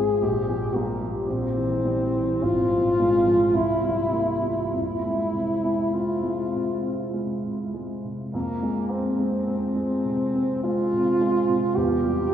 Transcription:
0.00 0.18 G#1 soft
0.00 0.24 F3 soft
0.00 0.23 G#3 soft
0.00 0.24 C4 soft
0.00 0.23 G#4 medium
0.22 1.25 A#1 soft
0.22 0.77 G4 medium
0.49 0.91 F3 soft
0.75 1.18 G3 soft
0.75 1.09 A#3 medium
1.02 1.28 F3 soft
1.27 2.39 A#1 soft
1.27 2.44 C4 medium
1.56 2.02 E3 soft
1.85 2.31 G3 soft
2.14 2.42 E3 soft
2.43 3.52 G#1 soft
2.43 3.56 F4 medium
2.72 3.16 F3 soft
2.99 3.44 G#3 soft
3.26 3.54 F3 soft
3.54 4.69 C2 soft
3.54 4.71 E4 medium
3.83 4.30 G3 soft
4.12 4.60 A#3 soft
4.42 4.72 G3 soft
4.71 8.31 F2 soft
4.71 5.95 E4 medium
5.03 5.52 G#3 soft
5.33 5.82 C3 soft
5.64 6.12 G#3 soft
5.94 6.42 C4 soft
5.94 7.14 F4 soft
6.23 6.72 G#3 soft
6.54 7.02 C3 soft
6.83 7.32 C4 soft
7.14 7.62 G#3 soft
7.44 7.93 C3 soft
7.74 8.22 G#3 soft
8.04 8.34 C3 soft
8.33 11.73 F2 soft
8.33 8.91 A#3 medium
8.63 9.08 G#3 soft
8.90 10.63 C4 soft
8.90 9.36 C4 soft
9.19 9.64 G#3 soft
9.47 9.93 C4 soft
9.76 10.23 G#3 soft
10.05 10.53 C3 soft
10.35 10.82 C4 soft
10.63 11.11 G#3 soft
10.63 11.77 F4 medium
10.93 11.38 C3 soft
11.21 11.65 G#3 soft
11.49 11.77 C3 soft
11.75 12.33 E2 soft
11.75 12.33 G4 medium
12.04 12.33 G3 soft

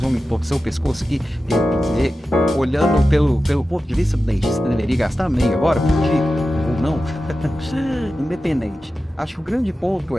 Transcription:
0.03 0.97 D#2 medium
0.03 open hi-hat soft
0.52 closed hi-hat medium
0.85 kick soft
0.85 open hi-hat soft
1.01 1.94 A#1 medium
1.01 open hi-hat soft
1.50 1.99 F3 medium
1.50 1.99 A#3 medium
1.50 1.99 D#4 medium
1.50 2.00 G#4 medium
1.50 2.00 C#5 medium
1.50 closed hi-hat medium
1.83 open hi-hat soft
1.98 2.92 D#2 medium
1.98 open hi-hat soft
2.32 2.46 F3 medium
2.32 2.46 A#3 medium
2.32 2.46 D#4 medium
2.32 2.46 G#4 medium
2.32 2.47 C#5 medium
2.48 closed hi-hat soft
2.81 2.95 G#3 medium
2.81 2.95 C#4 medium
2.81 2.95 G4 medium
2.81 2.95 C5 medium
2.81 2.95 F5 medium
2.81 open hi-hat soft
2.96 3.42 C#2 medium
2.96 open hi-hat soft
3.45 3.90 E2 medium
3.45 closed hi-hat medium
3.93 4.39 G#1 medium
3.93 open hi-hat soft
4.42 4.88 A#2 medium
4.42 4.72 F3 soft
4.42 4.73 A#3 soft
4.42 4.73 D#4 soft
4.42 4.73 G#4 soft
4.42 4.73 C#5 soft
4.42 closed hi-hat medium
4.91 5.37 F1 medium
4.91 open hi-hat soft
5.40 5.86 A#2 medium
5.40 5.70 G3 soft
5.40 5.70 C4 soft
5.40 5.71 F4 soft
5.40 5.71 A#4 soft
5.40 5.71 C#5 medium
5.40 closed hi-hat soft
5.72 open hi-hat soft
5.77 8.78 D#2 medium
5.83 8.85 D#3 medium
5.89 8.86 D#2 medium
5.89 8.91 F4 soft
5.89 kick medium
5.89 crash medium
5.95 8.97 G4 medium
6.02 9.03 C#5 medium

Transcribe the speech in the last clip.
vão me torcer o pescoço aqui, quer dizer, olhando pelo, pelo ponto de vista do dentista, deveria gastar meia hora por dia? Ou não? Independente. Acho que o grande ponto